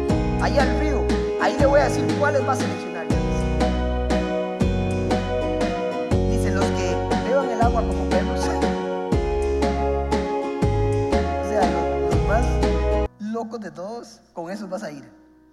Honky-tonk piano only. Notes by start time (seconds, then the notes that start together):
3.60 B4 D#5 F#5
4.11 B4 D#5 F#5
5.10 B4 D#5 F#5
5.60 B4 D#5 F5
6.61 A#4 C#5 F#5
7.10 A#4 C#5 F#5
8.12 A#4 C#5 F#5
8.43 G#5
8.63 A#4 C#5 F#5
9.62 G#4 C#5 F5
10.12 G#4 C#5 G#5
11.12 G#4 C#5 F5
11.61 G#4 C#5 F5 G#5
11.92 F5
12.63 G#4 B4 D#5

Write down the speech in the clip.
Ahí al río. Ahí le voy a decir cuáles va a seleccionar, le dice. Dice, los que beban el agua como perros. o sea, los, más locos de todos, con esos vas a ir.